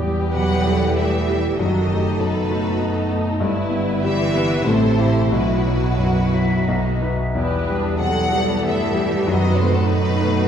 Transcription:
Already playing: double bass section E2, grand piano E2, french horn section G3 E4, viola section G4, violin section G4 B4
0.03 grand piano G3
0.32 grand piano B2, cello section F#3, viola section B4, violin section F#5
0.64 grand piano G3, viola section A4
0.96 cello section E3, grand piano A3, viola section G4, violin section E5
1.29 grand piano G3
1.59 double bass section F#1, grand piano F#2, cello section D#3, french horn section A3 D#4, violin section D#4 A4 D#5, viola section F#4
1.90 grand piano A3, viola section G4
2.19 cello section B2, grand piano F#3, viola section A4, violin section B4
2.50 grand piano A3, viola section F#4
2.79 grand piano B3, viola section D#4
3.10 grand piano A3
3.40 double bass section G1, grand piano G2, french horn section G3 E4, viola section E4, violin section E4 B4
3.69 grand piano B3
4.03 cello section E3, grand piano G3, viola section G4, violin section E5
4.35 grand piano B3, viola section B4
4.65 double bass section A1, grand piano A2, cello section C3, french horn section E3, violin section A4 C5, viola section A4
4.98 grand piano E4 E5, viola section G4
5.31 grand piano B1, double bass section B1, cello section B2, french horn section F#3, viola section F#4, violin section F#4 B4
5.66 grand piano F#3
5.97 grand piano F#2, flute F#5
6.33 grand piano F#3, flute E5
6.68 grand piano B1, french horn section D#4, violin section D#4, flute D#5
7.02 grand piano D#4 B4, flute E5
7.35 grand piano E2, double bass section E2, french horn section G3 E4, violin section E4 G4, viola section B4
7.68 grand piano G3, violin section D4
7.99 grand piano B2, cello section F#3, violin section C4 A4 F#5, viola section A4
8.32 grand piano G3, violin section B3, viola section G4
8.64 double bass section G2, cello section E3, grand piano A3, viola section A4, violin section E5
8.94 grand piano G3, viola section G4
9.27 grand piano F#2, double bass section F#2, cello section D#3, french horn section A3 D#4, viola section F#4, violin section B4 D#5
9.58 cello section C3, grand piano A3, violin section C5
9.74 cello section A2, violin section A4
9.88 cello section B2, grand piano F#3, viola section D#4, violin section F#4 B4
10.20 grand piano A3

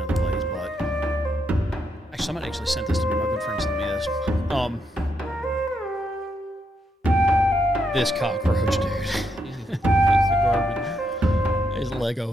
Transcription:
0.09 upright bass G1, flute C5, frame drum, tombak dum
0.33 frame drum
0.55 flute D#5, tombak ka
0.78 upright bass D2, flute D5, tombak tek, frame drum
1.02 tombak tek, frame drum
1.25 flute C5, tombak ka
1.39 tombak ka
1.49 upright bass G1, frame drum, tombak dum
1.72 tombak tek, frame drum
1.96 tombak ka
2.19 upright bass D2, tombak tek, frame drum
2.42 flute A#4, tombak tek, frame drum
2.66 flute C5, tombak ka
2.89 upright bass G1, flute C5, tombak dum, frame drum
3.12 frame drum
3.36 flute D#5, tombak ka
3.58 upright bass D2, flute D5, tombak tek, frame drum
3.82 tombak tek
4.05 flute C5, tombak ka
4.27 upright bass G1, tombak dum, frame drum
4.50 tombak tek, frame drum
4.74 tombak ka
4.96 upright bass D2, tombak tek, frame drum
5.20 flute A#4, tombak tek, frame drum
5.43 flute C5, tombak ka
5.68 flute G4
7.05 upright bass G1, flute G5, tombak dum, frame drum
7.28 tombak tek, frame drum
7.52 flute F5
7.73 flute D5, tombak tek, frame drum
7.98 tombak tek, frame drum
8.20 flute C5
8.33 tombak ka
8.43 upright bass G1, flute C5, tombak dum, frame drum
8.68 tombak tek, frame drum
9.14 tombak tek, frame drum
9.38 frame drum
9.73 tombak ka
9.84 upright bass G1, flute G5, tombak dum, frame drum
10.07 tombak tek, frame drum
10.29 flute F5
10.53 flute D5, tombak tek, frame drum
10.76 tombak tek, frame drum
10.98 flute C5
11.12 tombak ka
11.22 upright bass G1, flute C5, frame drum, tombak dum
11.45 tombak tek, frame drum
11.70 tombak ka
11.92 tombak tek, frame drum

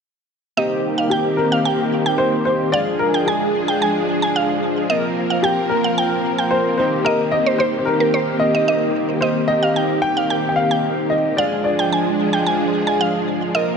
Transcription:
0.57 string machine D#3 A#3 C4 G4, analog polysynth A#3 C4 D#4 G4, synth pluck D#5
0.98 synth pluck F5
1.10 grand piano G4, synth pluck G5
1.37 grand piano A#4
1.52 synth pluck F5
1.65 synth pluck G5
2.06 synth pluck G5
2.18 grand piano C5
2.45 grand piano C5
2.72 string machine F3 G#3 D4 G#4, analog polysynth G#3 D4 F4 G#4, grand piano D5, synth pluck F5
2.99 grand piano A#4
3.14 synth pluck G5
3.26 grand piano G#4, synth pluck G#5
3.68 synth pluck G5
3.82 synth pluck G#5
4.22 synth pluck G#5
4.36 synth pluck F5
4.89 analog polysynth A#3 C4 F4 A#4, string machine A#3 C4 A#4, synth pluck D#5
5.30 synth pluck F5
5.42 grand piano G4, synth pluck G5
5.69 grand piano A#4
5.84 synth pluck F5
5.98 synth pluck G5
6.38 synth pluck G5
6.51 grand piano C5
6.78 string machine D#3 G4, analog polysynth A#3 C4 D#4 G4, grand piano C5
7.05 grand piano A#4, synth pluck D#5
7.32 grand piano D#5
7.46 synth pluck C5
7.58 grand piano C5, synth pluck C5
7.78 grand piano C5
7.85 grand piano A#4
8.00 synth pluck A#4
8.14 synth pluck C5
8.40 grand piano D#5
8.55 synth pluck D#5
8.68 synth pluck D#5
9.21 analog polysynth A#3 C4 D#4 G4, string machine G4, grand piano C5, synth pluck D#5
9.48 grand piano D#5
9.63 synth pluck F5
9.76 synth pluck G5
10.02 grand piano G5
10.17 synth pluck F5
10.30 synth pluck G5
10.49 grand piano G5
10.56 grand piano F5
10.71 synth pluck G5
11.10 grand piano D#5
11.37 string machine F3 G#3 D4 G#4, analog polysynth G#3 D4 F4 G#4, grand piano D5, synth pluck F5
11.64 grand piano D5
11.79 synth pluck G5
11.93 synth pluck G#5
12.33 synth pluck G5
12.46 synth pluck G#5
12.87 synth pluck G#5
13.01 synth pluck F5
13.54 string machine F3 A#3 C4 A#4, analog polysynth A#3 C4 F4 A#4, synth pluck D#5

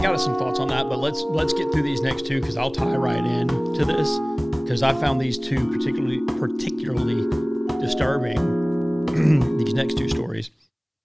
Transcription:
Already playing: vibraphone C#4 F5
0.00 vibraphone D#4 F#4 A#4, flugelhorn F#4
0.33 cajon slap
0.69 flugelhorn G#4, cajon slap
1.02 flugelhorn A#4, cajon slap
1.23 cajon slap
1.36 vibraphone C#4 F4 F#4, cajon bass
1.41 vibraphone G#4 A#4
1.74 cajon bass
1.94 cajon slap
1.96 cajon slap
2.11 cajon slap
2.43 cajon bass
2.77 vibraphone F3 B3 D#4 F4 G#4, flugelhorn G#4, cajon bass
3.13 cajon slap
3.49 flugelhorn A#4, cajon slap
3.81 vibraphone A#3 C#4, cajon bass
3.85 vibraphone F4 G#4, flugelhorn G#4
4.03 cajon slap
4.16 cajon slap
4.38 cajon bass
4.53 cajon bass
4.73 cajon slap
4.75 cajon slap
4.90 flugelhorn F4, cajon slap
5.06 cajon bass
5.23 cajon slap
5.56 vibraphone A#3 C#4, cajon bass
5.60 vibraphone D#4 F4
5.69 vibraphone F#4
5.92 cajon slap
6.28 cajon slap
6.61 cajon slap
6.82 cajon slap
6.95 vibraphone A#3 C#4 F4, cajon bass
7.00 vibraphone F#4 G4
7.08 vibraphone G#4
7.32 cajon bass
7.53 cajon slap
7.55 cajon slap
7.67 vibraphone F#5, cajon slap
7.86 vibraphone D#5
8.01 cajon bass
8.21 vibraphone C#5
8.35 vibraphone F3 B3 D#4 F4 G#4, cajon bass
8.72 cajon slap
9.08 cajon slap
9.37 vibraphone A#3 C#4, cajon bass
9.42 vibraphone F4 G#4
9.75 cajon slap
9.97 cajon bass
10.11 cajon bass

